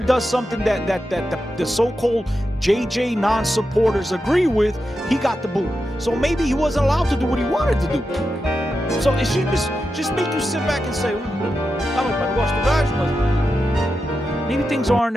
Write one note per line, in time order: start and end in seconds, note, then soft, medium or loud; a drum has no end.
0.02 0.55 D#2 medium
0.02 0.28 G3 medium
0.02 0.29 C4 medium
0.02 0.29 F4 medium
0.02 0.28 A#4 medium
0.17 0.55 D#4 medium
0.17 0.55 G4 medium
0.17 0.55 C5 medium
0.17 0.55 F5 medium
0.48 0.53 C4 medium
0.48 0.54 G4 medium
0.48 0.54 A#4 medium
0.48 0.54 F5 medium
0.58 1.11 A#1 medium
0.58 1.01 C4 medium
0.58 1.01 G4 medium
0.58 1.01 A#4 medium
0.58 1.01 D#5 medium
0.76 0.86 F3 medium
0.76 0.86 A#3 soft
0.76 0.86 D#4 soft
0.76 0.86 G4 medium
1.13 1.67 A1 medium
1.13 1.30 G3 soft
1.13 1.30 C4 soft
1.13 1.42 C4 medium
1.13 1.30 F4 soft
1.13 1.31 A4 medium
1.13 1.42 A4 medium
1.13 1.42 D5 medium
1.17 1.42 G4 medium
1.30 1.68 D#4 medium
1.30 1.68 A4 medium
1.30 1.68 C5 medium
1.30 1.68 G5 medium
1.43 1.71 A3 medium
1.43 1.99 D#4 medium
1.43 1.71 G4 medium
1.43 1.99 C5 medium
1.60 1.70 A#3 medium
1.60 1.70 D#4 soft
1.60 1.70 G#4 medium
1.60 1.70 C5 medium
1.71 2.24 G#1 medium
2.26 2.68 G1 medium
2.71 2.83 G3 soft
2.71 3.09 A#3 medium
2.71 2.83 C4 soft
2.71 2.83 F4 soft
2.71 3.10 F4 medium
2.71 3.09 A4 medium
2.71 2.83 A4 medium
2.71 3.09 D5 medium
2.71 muted upright bass stroke soft
2.82 3.24 A#1 medium
3.15 3.29 D4 medium
3.15 3.31 A4 medium
3.15 3.31 A#4 medium
3.15 3.31 F5 medium
3.28 3.38 B1 medium
3.28 3.55 A#3 medium
3.28 3.55 D4 medium
3.28 3.65 D#4 medium
3.28 3.55 G4 medium
3.28 3.65 C5 medium
3.28 3.65 D5 medium
3.28 3.55 D#5 medium
3.28 3.65 A#5 medium
3.39 3.92 C2 medium
3.39 3.55 G3 soft
3.39 3.55 C4 soft
3.39 3.56 F4 soft
3.39 3.55 A#4 soft
3.84 3.95 G3 medium
3.84 3.95 C4 soft
3.84 4.22 F4 medium
3.84 3.95 F4 medium
3.84 4.22 A4 medium
3.84 3.96 A4 medium
3.84 4.22 D#5 medium
3.84 4.21 G5 medium
3.95 4.22 F2 medium
4.23 4.49 C2 medium
4.23 4.35 F4 medium
4.23 4.35 A4 medium
4.23 4.35 D#5 medium
4.23 4.35 G5 medium
4.50 4.93 A#1 medium
4.73 4.82 F3 medium
4.73 4.82 A3 medium
4.73 4.82 D4 medium
4.73 4.82 A#4 medium
4.83 4.98 A3 medium
4.83 4.98 D4 medium
4.83 4.98 F4 medium
4.83 4.99 C5 medium
4.96 5.07 G3 medium
4.96 5.07 C4 soft
4.96 5.23 F4 medium
4.96 5.07 F4 soft
4.96 5.07 A4 medium
4.96 5.23 A#4 medium
4.96 5.23 D5 medium
4.96 5.23 A5 medium
4.96 muted upright bass stroke soft
5.01 5.27 A#3 medium
5.01 5.28 F4 medium
5.01 5.27 A4 medium
5.01 5.27 D5 medium
5.07 5.61 F1 medium
5.25 5.32 F4 medium
5.25 5.53 A4 medium
5.25 5.32 A#4 medium
5.25 5.55 C5 medium
5.25 5.32 D5 medium
5.25 5.32 A5 medium
5.29 5.55 A#3 medium
5.29 5.55 F4 medium
5.54 6.49 D3 medium
5.54 6.49 F3 medium
5.54 6.50 F3 medium
5.54 6.50 A#3 medium
5.54 6.50 D4 medium
5.54 6.49 A4 medium
5.54 6.50 A#4 medium
5.64 6.06 A#1 medium
5.64 5.79 G3 medium
5.64 5.80 C4 soft
5.64 5.79 F4 soft
5.64 5.79 A4 medium
6.09 6.19 B1 medium
6.09 6.20 F3 medium
6.09 6.20 A#3 soft
6.09 6.20 D#4 medium
6.09 6.35 F4 medium
6.09 6.20 G4 medium
6.09 6.35 A#4 medium
6.09 6.35 D5 medium
6.09 6.36 A5 medium
6.19 6.73 F1 medium
6.36 6.44 F4 medium
6.36 6.44 A#4 medium
6.36 6.44 D5 medium
6.36 6.44 G5 medium
6.50 6.64 G3 soft
6.50 6.64 C4 soft
6.50 6.64 F4 soft
6.50 6.65 A#4 medium
6.66 6.74 D3 medium
6.66 6.74 F3 soft
6.66 6.76 F3 medium
6.66 6.76 A3 medium
6.66 6.76 A#3 medium
6.66 6.76 D4 medium
6.66 6.76 A4 medium
6.75 7.03 G1 medium
6.75 7.21 D3 medium
6.75 7.21 F3 medium
6.75 7.22 G3 medium
6.75 7.21 A#3 medium
6.75 7.22 D4 medium
6.75 7.22 F4 medium
6.75 7.22 A#4 medium
7.03 7.31 D2 medium
7.03 7.15 F4 medium
7.03 7.15 A#4 medium
7.03 7.15 D5 medium
7.03 7.15 G5 medium
7.22 7.32 G3 medium
7.22 7.32 C4 medium
7.22 7.32 F4 medium
7.22 7.32 A#4 medium
7.32 7.48 A#1 medium
7.32 7.58 F3 medium
7.32 7.59 A#3 medium
7.32 7.58 D4 medium
7.32 7.60 F4 medium
7.32 7.60 G4 medium
7.32 7.60 D5 loud
7.49 muted upright bass stroke soft
7.59 7.87 C2 medium
7.59 7.86 F3 medium
7.59 7.86 A#3 medium
7.59 7.87 A#3 medium
7.59 7.86 D4 medium
7.59 7.87 F4 medium
7.59 7.87 G4 medium
7.59 7.87 D5 medium
7.87 8.04 A#1 medium
7.87 7.96 F3 medium
7.87 7.96 G#3 medium
7.87 7.97 G#3 medium
7.87 7.96 C4 medium
7.87 7.96 C#4 medium
7.87 7.97 F4 medium
7.87 7.96 C#5 loud
8.04 8.31 F3 medium
8.04 8.31 G#3 medium
8.04 8.32 G#3 medium
8.04 8.31 C4 medium
8.04 8.33 C#4 medium
8.04 8.33 F4 medium
8.04 8.33 C5 medium
8.04 muted upright bass stroke soft
8.16 8.43 F2 medium
8.16 8.32 F3 medium
8.16 8.32 A#3 medium
8.16 8.32 D#4 medium
8.16 8.33 G#4 medium
8.44 8.71 D#2 medium
8.44 8.71 G3 medium
8.44 8.71 A#3 medium
8.44 8.71 C#4 medium
8.44 8.70 D#4 medium
8.44 8.71 G4 medium
8.44 8.71 A#4 medium
8.44 8.70 D#5 loud
8.71 8.99 A#1 medium
8.71 9.00 G3 medium
8.71 9.00 A#3 medium
8.71 9.00 C#4 medium
8.71 9.01 E4 medium
8.71 9.00 G4 medium
8.71 9.01 C#5 medium
8.89 8.99 F3 medium
8.89 8.99 A#3 medium
8.89 8.99 D#4 medium
8.89 8.96 F4 loud
8.89 8.97 A#4 medium
8.89 8.99 A#4 medium
8.89 8.96 C5 medium
8.89 8.97 G#5 loud
9.00 9.27 G#1 medium
9.00 9.28 F3 medium
9.00 9.28 C4 medium
9.00 9.29 D#4 medium
9.00 9.28 F4 medium
9.00 9.29 A#4 medium
9.00 9.28 C5 loud
9.00 9.29 F5 loud
9.28 9.54 C2 medium
9.28 9.43 F3 medium
9.28 9.44 A#3 medium
9.28 9.43 D#4 soft
9.28 9.39 F4 medium
9.28 9.44 G#4 medium
9.28 9.39 A#4 medium
9.28 9.39 C5 medium
9.28 9.39 G#5 medium
9.45 9.81 D#3 medium
9.45 9.82 F3 medium
9.45 9.82 G#3 medium
9.45 9.82 F4 medium
9.45 9.82 C5 medium
9.45 9.82 D#5 medium
9.45 9.82 G#5 loud
9.55 9.82 D#2 medium
9.83 10.10 F2 medium
10.03 10.13 D#4 medium
10.03 10.13 G4 medium
10.03 10.13 G#4 medium
10.03 10.13 C5 medium
10.03 10.13 G5 loud
10.10 10.38 A2 medium
10.10 10.41 C4 medium
10.10 10.41 F4 medium
10.15 10.41 G3 medium
10.15 10.42 D#4 medium
10.15 10.42 A4 medium
10.15 10.42 C5 loud
10.15 10.42 F5 loud
10.38 10.66 G2 medium
10.38 10.55 G3 medium
10.38 10.55 C4 soft
10.38 10.55 F4 soft
10.38 10.55 A4 medium
10.56 10.69 G3 medium
10.56 10.69 C4 medium
10.56 10.93 D#4 medium
10.56 10.69 D#4 medium
10.56 10.94 C5 medium
10.56 10.93 D5 medium
10.56 10.93 F#5 medium
10.61 10.70 C4 medium
10.61 10.69 G4 medium
10.61 10.70 A4 medium
10.61 10.70 D#5 medium
10.67 10.95 D2 medium
10.67 11.14 A3 medium
10.67 11.14 D#4 medium
10.71 11.15 F#3 medium
10.71 11.15 A3 medium
10.71 11.15 C4 medium
10.71 11.15 F#4 medium
10.71 11.14 C5 medium
10.96 11.12 F#2 medium
10.96 11.07 D#4 medium
10.96 11.07 C5 medium
10.96 11.07 D5 medium
10.96 11.07 F#5 medium
11.14 muted upright bass stroke soft
11.25 11.51 G2 medium
11.40 11.47 D3 medium
11.40 11.47 F3 medium
11.40 11.50 G3 medium
11.40 11.47 G3 medium
11.40 11.47 A#3 medium
11.40 11.51 C4 medium
11.40 11.47 D4 medium
11.40 11.51 F4 medium
11.40 11.50 A4 medium
11.40 11.48 A#4 medium
11.44 11.48 F4 medium
11.51 11.79 D#2 medium
11.51 11.79 F3 medium
11.51 11.79 A#3 medium
11.51 11.79 D4 medium
11.51 11.80 F4 medium
11.51 11.79 G4 medium
11.51 11.79 D5 loud
11.79 12.06 D2 medium
11.79 12.07 A#3 medium
11.79 12.07 D4 medium
11.79 12.09 D4 medium
11.79 12.21 F4 medium
11.79 12.09 F4 medium
11.79 12.09 G4 loud
11.79 12.21 A#4 medium
11.79 12.07 A#4 medium
11.79 12.21 D5 medium
11.79 12.09 F5 loud
11.79 12.21 G5 loud
12.07 12.17 A#1 medium
12.07 12.34 A#3 medium
12.07 12.34 D4 medium
12.07 12.34 F4 medium
12.07 12.34 G4 medium
12.07 12.34 A#4 medium
12.07 12.35 D5 medium
12.07 12.34 G5 loud
12.17 12.26 G1 medium
12.26 12.35 F1 medium
12.35 12.63 G1 medium
12.35 12.65 D3 medium
12.35 12.64 F3 medium
12.35 12.64 G#3 medium
12.35 12.64 F4 loud
12.35 12.64 B4 loud
12.35 12.64 D5 medium
12.35 12.64 G#5 loud
12.63 12.90 G#1 medium
12.63 12.79 B3 medium
12.63 12.79 D4 medium
12.63 13.37 D4 medium
12.63 12.74 F4 medium
12.63 12.79 F4 medium
12.63 12.74 G#4 medium
12.63 12.79 G#4 medium
12.63 12.74 B4 medium
12.63 12.74 G5 loud
12.67 13.38 B3 medium
12.67 13.38 D4 medium
12.67 13.38 F4 medium
12.67 13.38 G#4 medium
12.67 13.38 B4 medium
12.67 13.38 F5 loud
12.91 13.18 F1 medium
13.19 13.46 G#1 medium
13.40 13.94 A#2 medium
13.40 13.94 D#3 medium
13.40 13.94 G3 medium
13.40 13.94 A3 medium
13.40 13.95 D4 medium
13.40 13.94 D#4 medium
13.40 13.95 A4 loud
13.47 13.74 C2 medium
13.74 14.02 F2 medium
13.74 13.90 G3 medium
13.74 13.90 C4 medium
13.74 13.86 F4 medium
13.74 13.90 F4 medium
13.74 13.90 A#4 medium
13.74 13.86 D5 medium
13.74 13.86 D#5 medium
13.74 13.86 A#5 medium
14.03 14.30 D2 medium
14.03 14.21 D#3 medium
14.03 14.20 G3 medium
14.03 14.21 G3 medium
14.03 14.20 A#3 medium
14.03 14.20 D4 medium
14.03 14.20 D#4 medium
14.03 14.21 A#4 loud
14.23 14.48 G3 medium
14.23 14.48 A#3 medium
14.23 14.48 D4 medium
14.23 14.48 D#4 medium
14.23 14.48 G4 medium
14.23 14.48 D5 medium
14.31 14.58 D#2 medium
14.49 14.77 D#3 medium
14.49 14.77 G3 medium
14.49 14.76 A3 medium
14.49 14.78 C4 medium
14.49 14.77 D#4 medium
14.49 14.76 G4 medium
14.49 14.77 C5 loud
14.60 14.86 A2 medium
14.77 14.99 C3 medium
14.77 14.99 D#3 medium
14.77 14.99 G3 medium
14.77 14.99 A3 medium
14.77 14.99 C4 medium
14.77 14.99 G4 medium
14.86 14.99 G2 medium
14.86 14.99 G3 medium
14.86 14.99 C4 medium
14.86 14.99 F4 medium
14.86 14.99 A4 medium